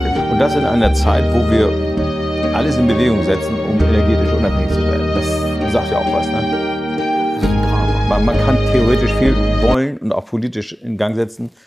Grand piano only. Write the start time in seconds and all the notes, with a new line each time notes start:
Already playing: C#4 F#4 G#4 A#4 C#5
0.15 A#2 D#4 G4 A#4
0.60 D#4 G4 A#4
1.06 D#4 G4 A#4
1.52 D#4 G4 C#5
1.97 D#4 G4 C#5
2.42 D#4 G4 C#5
2.88 D#4 G4 C#5
3.33 D#4 G4 A#4
3.79 A#2 D#4 G4 A#4
4.25 D#4 G4 A#4
4.70 D#4 G4 A#4
5.15 D#4 G4 C#5
5.60 D#4 G4 C#5
6.05 D#4 G4 C#5
6.51 D#4 G4 A#4
6.97 D#4 G4 A#4
7.42 G#2 D#3 D#4 G#4 A#4
7.88 D#4 G#4 A#4
8.33 D#4 G#4 C#5
8.78 D#4 G#4 A#4
9.23 D#4 G#4 C#5
9.68 D#4 G#4 C#5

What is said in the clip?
Genau. Und das in einer Zeit, wo wir alles in Bewegung setzen, um energetisch unabhängig zu werden. Das sagt ja auch was, ne? Das ist ein Drama. Man, man kann theoretisch viel wollen und auch politisch in Gang setzen,